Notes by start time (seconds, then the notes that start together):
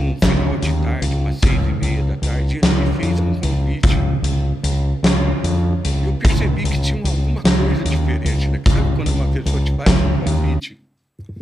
Already playing: C#2
0.22 C#2, kick, snare, closed hi-hat
0.62 D#2, closed hi-hat
1.02 C#2, closed hi-hat
1.43 C#2, kick, closed hi-hat
1.82 C#2, closed hi-hat
2.22 C#2, closed hi-hat
2.62 C#2, snare, closed hi-hat
3.02 F2, closed hi-hat
3.43 C#2, closed hi-hat
3.83 C#2, kick, closed hi-hat
4.22 C#2, closed hi-hat
4.63 C#2, closed hi-hat
5.03 C#2, snare, closed hi-hat
5.44 F2, closed hi-hat
5.85 C#2, closed hi-hat
6.25 C#2, kick, closed hi-hat
6.64 C#2, closed hi-hat
7.04 C#2, closed hi-hat
7.44 C#2, snare, closed hi-hat
7.85 D#2, closed hi-hat
8.25 C#2, closed hi-hat
8.66 C#2, kick, closed hi-hat
9.06 C#2, closed hi-hat
9.46 C#2, closed hi-hat
9.86 C#2, kick, snare, closed hi-hat
10.26 D#2, closed hi-hat